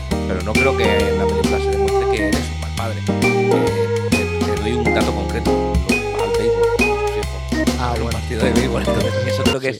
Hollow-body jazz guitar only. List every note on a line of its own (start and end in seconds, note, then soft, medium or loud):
0.11 0.37 G3 medium
0.11 0.38 A#3 medium
0.11 0.38 D#4 medium
0.84 1.42 G3 medium
0.84 1.42 A#3 medium
0.84 1.43 D#4 medium
3.08 3.50 G3 medium
3.08 3.50 A#3 medium
3.08 3.50 D#4 medium
3.53 3.66 F3 medium
3.53 3.67 C4 medium
3.53 3.67 D#4 medium
3.53 3.67 G#4 medium
4.85 5.43 F3 medium
4.85 5.43 C4 medium
4.85 5.43 D#4 medium
4.85 5.43 G#4 medium
5.46 5.72 F3 medium
5.46 5.72 C4 medium
5.46 5.72 D#4 medium
5.46 5.73 G#4 medium
8.42 8.84 G3 medium
8.42 8.84 A#3 medium
8.42 8.84 D#4 medium
8.87 9.01 G3 medium
8.87 9.01 A#3 medium
8.87 9.01 D#4 medium